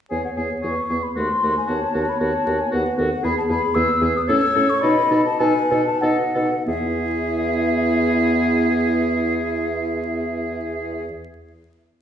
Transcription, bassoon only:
0, 0, Header, 1, 2, 480
1, 0, Start_track
1, 0, Key_signature, 4, "major"
1, 0, Tempo, 520833
1, 102, Time_signature, 3, 2, 24, 8
1, 3461, Tempo, 550459
1, 4901, Tempo, 639659
1, 9858, End_track
2, 0, Start_track
2, 0, Title_t, "Bassoon"
2, 0, Program_c, 0, 70
2, 102, Note_on_c, 0, 40, 40
2, 211, Note_off_c, 0, 40, 0
2, 338, Note_on_c, 0, 40, 39
2, 449, Note_off_c, 0, 40, 0
2, 584, Note_on_c, 0, 40, 43
2, 695, Note_off_c, 0, 40, 0
2, 825, Note_on_c, 0, 40, 38
2, 935, Note_off_c, 0, 40, 0
2, 1072, Note_on_c, 0, 39, 43
2, 1181, Note_off_c, 0, 39, 0
2, 1316, Note_on_c, 0, 39, 45
2, 1425, Note_off_c, 0, 39, 0
2, 1555, Note_on_c, 0, 39, 47
2, 1663, Note_off_c, 0, 39, 0
2, 1788, Note_on_c, 0, 39, 50
2, 1897, Note_off_c, 0, 39, 0
2, 2027, Note_on_c, 0, 39, 50
2, 2136, Note_off_c, 0, 39, 0
2, 2271, Note_on_c, 0, 39, 51
2, 2379, Note_off_c, 0, 39, 0
2, 2513, Note_on_c, 0, 39, 54
2, 2619, Note_off_c, 0, 39, 0
2, 2748, Note_on_c, 0, 39, 62
2, 2854, Note_off_c, 0, 39, 0
2, 2981, Note_on_c, 0, 40, 60
2, 3089, Note_off_c, 0, 40, 0
2, 3217, Note_on_c, 0, 40, 59
2, 3325, Note_off_c, 0, 40, 0
2, 3457, Note_on_c, 0, 40, 74
2, 3561, Note_off_c, 0, 40, 0
2, 3684, Note_on_c, 0, 40, 67
2, 3790, Note_off_c, 0, 40, 0
2, 3921, Note_on_c, 0, 45, 70
2, 4028, Note_off_c, 0, 45, 0
2, 4158, Note_on_c, 0, 45, 74
2, 4267, Note_off_c, 0, 45, 0
2, 4401, Note_on_c, 0, 47, 75
2, 4511, Note_off_c, 0, 47, 0
2, 4639, Note_on_c, 0, 47, 67
2, 4756, Note_off_c, 0, 47, 0
2, 4895, Note_on_c, 0, 47, 71
2, 5000, Note_off_c, 0, 47, 0
2, 5128, Note_on_c, 0, 47, 68
2, 5235, Note_off_c, 0, 47, 0
2, 5366, Note_on_c, 0, 47, 67
2, 5476, Note_off_c, 0, 47, 0
2, 5611, Note_on_c, 0, 47, 67
2, 5721, Note_off_c, 0, 47, 0
2, 5856, Note_on_c, 0, 40, 71
2, 9133, Note_off_c, 0, 40, 0
2, 9858, End_track
0, 0, End_of_file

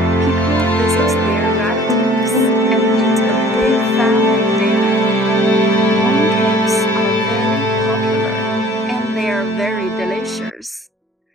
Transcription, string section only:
0, 0, Header, 1, 2, 480
1, 0, Start_track
1, 0, Tempo, 895522
1, 1008, Time_signature, 4, 2, 24, 8
1, 5632, End_track
2, 0, Start_track
2, 0, Title_t, "String section"
2, 0, Program_c, 0, 48
2, 0, Note_on_c, 0, 48, 84
2, 0, Note_on_c, 0, 53, 75
2, 0, Note_on_c, 0, 57, 88
2, 0, Note_on_c, 0, 65, 85
2, 0, Note_on_c, 0, 69, 86
2, 1006, Note_off_c, 0, 65, 0
2, 1010, Note_off_c, 0, 53, 0
2, 1157, Note_on_c, 0, 55, 81
2, 1673, Note_on_c, 0, 64, 78
2, 4852, Note_off_c, 0, 55, 0
2, 5307, Note_on_c, 0, 53, 68
2, 5620, Note_off_c, 0, 64, 0
2, 5632, Note_off_c, 0, 48, 0
2, 5632, Note_off_c, 0, 53, 0
2, 5632, Note_off_c, 0, 57, 0
2, 5632, Note_off_c, 0, 69, 0
2, 5632, End_track
0, 0, End_of_file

